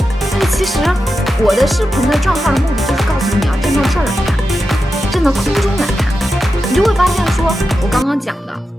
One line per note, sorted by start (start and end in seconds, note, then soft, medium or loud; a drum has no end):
0.00 8.02 F3 medium
0.00 1.73 F4 medium
0.10 0.16 G3 medium
0.10 cross-stick soft
0.10 closed hi-hat soft
0.21 0.27 G1 medium
0.21 0.26 G4 medium
0.21 0.25 G#4 medium
0.21 open hi-hat loud
0.32 0.38 G1 medium
0.32 0.37 G3 medium
0.32 0.36 G#3 medium
0.32 closed hi-hat soft
0.42 0.47 G3 loud
0.42 0.48 G4 medium
0.42 kick loud
0.42 clap loud
0.42 closed hi-hat medium
0.53 0.59 D1 medium
0.53 0.59 G3 medium
0.53 0.56 G#3 medium
0.53 cross-stick medium
0.64 0.66 G3 medium
0.64 0.69 G3 medium
0.64 open hi-hat loud
0.74 0.81 D1 medium
0.74 0.79 G3 medium
0.74 0.80 G4 medium
0.74 closed hi-hat medium
0.85 0.91 G3 medium
0.85 kick loud
0.85 cross-stick soft
0.85 clap medium
0.85 closed hi-hat medium
0.96 1.01 G3 medium
0.96 1.39 A#3 medium
0.96 closed hi-hat soft
1.07 1.13 G1 medium
1.07 1.12 C5 medium
1.07 open hi-hat loud
1.17 1.23 G1 medium
1.17 1.23 G3 medium
1.17 closed hi-hat soft
1.28 1.31 G#3 medium
1.28 1.34 D5 medium
1.28 kick loud
1.28 cross-stick medium
1.28 clap loud
1.28 open hi-hat medium
1.39 1.45 F1 medium
1.39 1.44 G3 medium
1.39 1.41 G4 medium
1.39 closed hi-hat soft
1.49 1.54 G3 medium
1.49 1.55 D5 medium
1.49 open hi-hat loud
1.60 1.66 F1 medium
1.60 1.66 G3 medium
1.60 1.67 G4 medium
1.60 cross-stick soft
1.60 closed hi-hat medium
1.71 1.74 G3 medium
1.71 1.81 C4 medium
1.71 1.76 F4 loud
1.71 8.02 G4 medium
1.71 kick loud
1.71 cross-stick soft
1.71 closed hi-hat medium
1.82 1.87 G3 medium
1.82 closed hi-hat soft
1.92 1.98 G1 medium
1.92 1.98 G3 medium
1.92 1.97 G#4 medium
1.92 open hi-hat loud
2.03 2.09 G1 medium
2.03 2.07 G#3 medium
2.03 2.10 C4 medium
2.03 2.08 D4 loud
2.03 closed hi-hat medium
2.14 2.18 G3 loud
2.14 2.19 G3 medium
2.14 2.21 C4 medium
2.14 kick loud
2.14 cross-stick medium
2.14 clap loud
2.14 closed hi-hat medium
2.24 2.31 G1 medium
2.24 2.30 G3 medium
2.24 2.27 G#3 medium
2.24 2.31 D4 medium
2.35 2.38 G3 medium
2.35 2.41 D4 medium
2.35 2.42 D4 medium
2.35 open hi-hat loud
2.46 2.52 G1 medium
2.46 2.50 G3 medium
2.46 2.51 G3 medium
2.46 cross-stick soft
2.46 closed hi-hat medium
2.57 kick loud
2.57 clap medium
2.57 closed hi-hat medium
2.67 2.73 G3 medium
2.67 closed hi-hat soft
2.78 2.84 C2 medium
2.78 2.84 G3 medium
2.78 open hi-hat loud
2.89 2.95 C2 medium
2.89 2.94 F4 medium
2.89 cross-stick medium
2.89 closed hi-hat medium
2.99 3.05 G3 medium
2.99 3.04 G#4 medium
2.99 kick loud
2.99 clap loud
2.99 closed hi-hat medium
3.10 3.16 G1 medium
3.10 3.16 F4 loud
3.10 3.13 G#4 medium
3.10 closed hi-hat soft
3.21 3.26 G3 medium
3.21 3.23 G3 medium
3.21 cross-stick soft
3.21 open hi-hat loud
3.32 3.38 G1 medium
3.32 3.37 G3 medium
3.32 3.38 G#3 medium
3.32 closed hi-hat medium
3.42 3.45 G3 medium
3.42 4.02 D4 loud
3.42 3.48 G#4 medium
3.42 kick loud
3.42 closed hi-hat medium
3.53 3.58 G3 medium
3.53 closed hi-hat soft
3.64 3.70 G1 medium
3.64 3.69 F4 medium
3.64 3.68 G#4 medium
3.64 cross-stick medium
3.64 open hi-hat loud
3.74 3.81 G1 medium
3.74 3.80 G3 medium
3.74 3.79 G#3 medium
3.74 closed hi-hat medium
3.85 3.89 G3 loud
3.85 3.91 F4 loud
3.85 kick loud
3.85 clap loud
3.85 closed hi-hat medium
3.96 4.02 D1 medium
3.96 4.01 G3 medium
3.96 3.98 G#3 medium
3.96 cross-stick soft
4.07 4.12 G3 medium
4.07 4.09 G3 medium
4.07 open hi-hat loud
4.17 4.23 D1 medium
4.17 4.22 G3 medium
4.17 4.23 G4 medium
4.17 closed hi-hat medium
4.28 4.33 G3 medium
4.28 kick loud
4.28 clap medium
4.28 closed hi-hat medium
4.39 4.44 G3 medium
4.39 cross-stick medium
4.39 closed hi-hat soft
4.49 4.56 G1 medium
4.49 4.55 F4 medium
4.49 open hi-hat loud
4.60 4.66 G1 medium
4.60 4.66 G3 medium
4.60 closed hi-hat medium
4.71 4.76 D#4 medium
4.71 4.75 G#4 medium
4.71 kick loud
4.71 cross-stick soft
4.71 clap loud
4.71 open hi-hat medium
4.82 4.88 G1 medium
4.82 4.87 G3 medium
4.82 4.84 G#4 medium
4.82 closed hi-hat soft
4.92 4.95 G3 medium
4.92 4.98 D4 medium
4.92 open hi-hat loud
5.03 5.09 G1 medium
5.03 5.08 G3 medium
5.03 5.10 G#3 medium
5.03 closed hi-hat medium
5.14 5.16 G3 medium
5.14 5.24 C4 medium
5.14 5.19 F4 loud
5.14 kick loud
5.14 cross-stick medium
5.14 closed hi-hat medium
5.24 5.30 G3 medium
5.24 closed hi-hat soft
5.35 5.41 G1 medium
5.35 5.41 G3 medium
5.35 5.39 G#4 medium
5.35 open hi-hat loud
5.46 5.52 G1 medium
5.46 5.50 G#3 medium
5.46 5.53 C4 medium
5.46 5.51 D4 loud
5.46 cross-stick soft
5.46 closed hi-hat medium
5.57 5.62 G3 medium
5.57 5.61 G3 loud
5.57 5.63 C4 medium
5.57 kick loud
5.57 clap loud
5.57 closed hi-hat medium
5.67 5.73 G1 medium
5.67 5.73 G3 medium
5.67 5.70 G#3 medium
5.78 5.81 G3 medium
5.78 5.83 D4 medium
5.78 open hi-hat loud
5.89 5.95 G1 medium
5.89 5.94 G3 medium
5.89 5.93 G3 medium
5.89 cross-stick medium
5.89 closed hi-hat medium
5.99 kick loud
5.99 clap medium
5.99 closed hi-hat medium
6.10 6.16 G3 medium
6.10 closed hi-hat soft
6.21 6.27 C2 loud
6.21 6.26 G3 medium
6.21 cross-stick soft
6.21 open hi-hat loud
6.32 6.38 C2 medium
6.32 6.37 F4 medium
6.32 closed hi-hat medium
6.42 6.48 G3 medium
6.42 6.49 C4 medium
6.42 6.47 G#4 medium
6.42 kick loud
6.42 clap loud
6.42 closed hi-hat medium
6.53 6.59 G1 medium
6.53 6.60 C4 medium
6.53 6.59 F4 loud
6.53 6.56 G#4 medium
6.53 closed hi-hat soft
6.64 6.66 G3 medium
6.64 6.69 G3 medium
6.64 6.74 A#3 medium
6.64 cross-stick medium
6.64 open hi-hat loud
6.74 6.81 G1 medium
6.74 6.80 G3 medium
6.74 6.81 G#3 medium
6.74 closed hi-hat medium
6.85 6.95 C4 medium
6.85 6.91 G#4 medium
6.85 kick loud
6.85 closed hi-hat medium
6.96 7.01 G3 medium
6.96 cross-stick soft
6.96 closed hi-hat soft
7.07 7.13 G1 loud
7.07 7.12 F4 medium
7.07 7.11 G#4 medium
7.07 open hi-hat loud
7.17 7.23 G1 medium
7.17 7.23 G3 medium
7.17 7.22 G#3 medium
7.17 closed hi-hat medium
7.28 7.32 G3 loud
7.28 7.33 F4 loud
7.28 kick loud
7.28 clap loud
7.28 closed hi-hat medium
7.39 7.45 D1 medium
7.39 7.44 G3 medium
7.39 7.41 G#3 medium
7.39 cross-stick medium
7.39 closed hi-hat soft
7.49 7.52 G3 medium
7.49 7.55 G3 medium
7.49 open hi-hat loud
7.60 7.66 D1 medium
7.60 7.65 G3 medium
7.60 7.66 G4 medium
7.60 closed hi-hat medium
7.71 7.76 G3 medium
7.71 kick loud
7.71 cross-stick soft
7.71 clap medium
7.71 closed hi-hat medium
7.82 7.87 G3 medium
7.82 8.02 A#3 loud
7.82 closed hi-hat soft
7.92 7.98 G1 loud
7.92 7.98 D#4 medium
7.92 open hi-hat loud